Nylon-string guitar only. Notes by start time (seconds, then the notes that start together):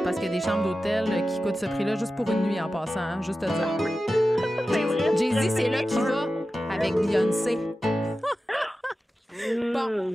Already playing: B3 C#4 E4
0.44 F#2
1.06 F#3 A3 C#4
1.66 C#3
2.26 F#3 A3 C#4
2.86 E2
3.47 E3 G#3 D4
4.08 B2
4.69 E3 B3 D4
5.30 A2
5.91 E3 A3 C#4
6.54 E2
7.18 E3 A3 C#4
7.82 A2 E3 C#4 A4 E5 A5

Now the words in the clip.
Parce qu'il y a des chambres d'hôtel euh, qui coûtent ce prix-là juste pour une nuit en passant, hein, juste te dire. C'est Jay- vrai, je Jay-Z, c'est là qu'il va avec Beyoncé. Mmh, Bon.